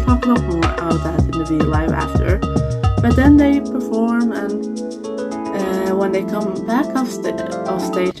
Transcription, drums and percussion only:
0.08 kick loud
0.08 shaker medium
0.22 cross-stick medium
0.22 high agogo medium
0.22 shaker medium
0.36 cross-stick loud
0.36 shaker loud
0.51 shaker medium
0.63 kick loud
0.63 clap medium
0.63 high agogo medium
0.63 low woodblock medium
0.63 shaker medium
0.77 cross-stick medium
0.77 shaker medium
0.90 open hi-hat medium
0.90 high agogo medium
0.90 shaker loud
1.05 shaker soft
1.18 kick loud
1.18 shaker medium
1.33 high agogo medium
1.33 shaker medium
1.45 shaker medium
1.60 cross-stick medium
1.60 high agogo medium
1.60 shaker medium
1.73 kick loud
1.73 low woodblock medium
1.73 shaker medium
1.88 shaker soft
2.00 high agogo medium
2.00 shaker medium
2.15 kick medium
2.15 shaker medium
2.28 kick loud
2.28 high tom medium
2.28 shaker medium
2.42 high tom medium
2.42 high agogo medium
2.42 shaker medium
2.56 mid tom medium
2.56 shaker loud
2.70 mid tom medium
2.70 shaker medium
2.84 kick loud
2.84 mid tom medium
2.84 high agogo medium
2.84 low woodblock medium
2.84 shaker medium
2.97 mid tom medium
2.97 shaker medium
3.10 floor tom loud
3.10 open hi-hat medium
3.10 high agogo medium
3.10 shaker loud
3.25 floor tom medium
3.25 shaker soft
3.39 shaker medium
3.53 shaker medium
3.66 shaker medium
3.80 shaker soft
3.93 shaker medium
4.08 shaker soft
4.20 shaker medium
4.35 shaker medium
4.49 shaker medium
4.63 shaker soft
4.77 shaker medium
4.91 shaker medium
5.04 shaker medium
5.18 shaker medium
5.32 shaker medium
5.45 shaker soft
5.59 shaker medium
5.73 shaker medium
5.86 shaker medium
6.00 shaker soft
6.14 shaker medium
6.28 shaker soft
6.41 shaker medium
6.55 shaker medium
6.69 shaker medium
6.83 shaker soft
6.97 shaker medium
7.11 shaker medium
7.24 shaker medium
7.38 shaker medium
7.51 shaker medium
7.65 shaker soft
7.79 shaker medium
7.93 high agogo medium
7.93 shaker medium
8.06 shaker medium

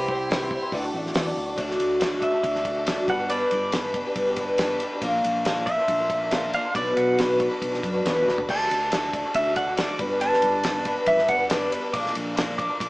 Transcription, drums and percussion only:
0.08 kick medium
0.31 snare loud
0.31 open hi-hat medium
0.51 kick medium
0.72 kick medium
0.72 open hi-hat medium
1.06 snare soft
1.14 snare loud
1.14 open hi-hat medium
1.58 kick loud
1.58 ride medium
1.70 snare soft
1.80 ride medium
2.01 snare loud
2.01 ride medium
2.22 kick medium
2.22 ride medium
2.44 kick medium
2.44 ride medium
2.55 snare soft
2.65 kick medium
2.65 ride medium
2.87 snare loud
2.87 ride medium
3.08 kick loud
3.08 ride medium
3.30 ride medium
3.51 ride medium
3.72 snare loud
3.72 ride medium
3.94 kick medium
3.94 ride medium
4.16 kick medium
4.16 ride medium
4.36 kick medium
4.36 ride medium
4.58 snare loud
4.58 ride loud
4.80 ride medium
5.02 kick loud
5.02 ride medium
5.24 ride medium
5.45 snare loud
5.45 ride loud
5.67 kick medium
5.67 ride medium
5.88 kick medium
5.88 ride medium
6.10 kick medium
6.10 ride medium
6.31 snare loud
6.31 ride medium
6.53 ride medium
6.75 kick loud
6.75 ride medium
6.97 ride medium
7.19 snare loud
7.19 ride medium
7.40 kick medium
7.40 ride medium
7.62 kick medium
7.62 ride medium
7.74 snare soft
7.83 kick medium
7.83 ride medium
8.06 snare loud
8.06 ride medium
8.28 snare medium
8.38 floor tom medium
8.49 kick loud
8.49 crash loud
8.71 ride medium
8.92 snare loud
8.92 ride medium
9.13 kick medium
9.13 ride medium
9.34 kick medium
9.34 ride loud
9.56 kick medium
9.56 ride medium
9.77 snare loud
9.77 ride loud
9.99 kick medium
9.99 ride medium
10.21 ride medium
10.33 snare soft
10.42 ride medium
10.64 snare loud
10.64 ride medium
10.85 kick medium
10.85 ride medium
11.06 kick medium
11.06 ride medium
11.18 snare soft
11.28 kick medium
11.28 ride medium
11.50 snare loud
11.50 ride loud
11.72 ride medium
11.94 kick loud
11.94 ride loud
12.06 snare soft
12.15 ride medium
12.37 snare loud
12.37 ride loud
12.59 kick medium
12.59 ride medium
12.80 kick medium
12.80 ride loud

